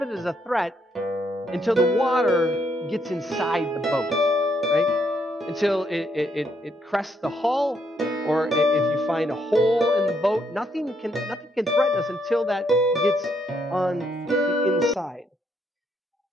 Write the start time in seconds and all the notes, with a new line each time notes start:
Already playing: A2 A4
0.17 A2
0.95 G2
1.47 F#2
1.76 E2 B3 E4 B4
2.28 A#4
2.53 E2
3.05 E4
3.30 E2 G#4
3.84 E5
4.10 E2 D5
4.63 D5
4.87 E2 E4
5.40 G#4
5.67 E2
6.19 G#4
6.45 E2
7.23 E2 E4
7.75 G#4
7.99 B2 B3 D#4 A4 D#5
8.51 D5
8.78 B2
9.30 A4
9.55 B2 B4
9.81 D5
10.08 D#5
10.35 B2
10.87 A4
11.13 B2 D#5
11.66 D5
11.93 B2
12.69 B2 B4
12.95 D5
13.24 D#5
13.48 C#3
14.00 D#3
14.27 E2 B3 D4 B4
14.82 A#4